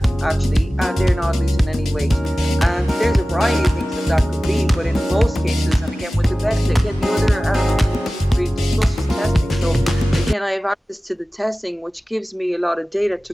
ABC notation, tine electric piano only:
X:1
M:4/4
L:1/8
Q:"Swing 16ths" 1/4=116
K:Ebdor
V:1 name="Tine electric piano"
[G,DFA]3 [G,DFB]4- [G,DFB] | [G,DEB]3 [G,DEB]2 [G,DEB]3 | [G,DEA]3 [G,DEB]4 z | [G,CEA]3 [G,CEA]2 [G,CEA]2 z |
[G,DFA]3 [G,DFB]4- [G,DFB] |]